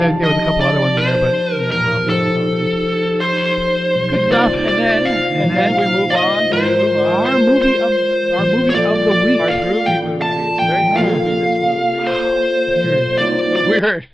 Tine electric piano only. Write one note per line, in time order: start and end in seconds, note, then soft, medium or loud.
0.00 2.03 F3 medium
0.00 2.04 D#4 soft
0.00 2.05 G4 medium
0.00 2.09 A5 medium
2.06 4.25 F3 medium
2.06 4.26 D#4 medium
2.06 4.27 G4 medium
2.12 4.28 C5 medium
4.27 6.47 C3 medium
4.27 6.48 A#3 medium
4.27 6.49 D#4 medium
4.32 6.49 F4 medium
4.32 6.50 C5 medium
6.50 8.70 G#3 medium
6.50 8.71 F4 medium
6.54 8.72 A#4 medium
6.54 6.61 B4 medium
6.63 8.76 C5 medium
8.72 10.92 A#3 medium
8.72 10.93 F4 medium
8.76 10.94 A4 medium
8.76 10.95 D5 medium
10.96 13.15 A#3 medium
10.96 13.16 F4 medium
11.00 13.17 A4 medium
11.00 13.18 F5 medium
13.18 13.79 C3 medium
13.18 13.79 A#3 medium
13.18 13.79 D#4 medium
13.23 13.79 F4 medium
13.23 13.29 C#5 medium
13.31 13.79 C5 medium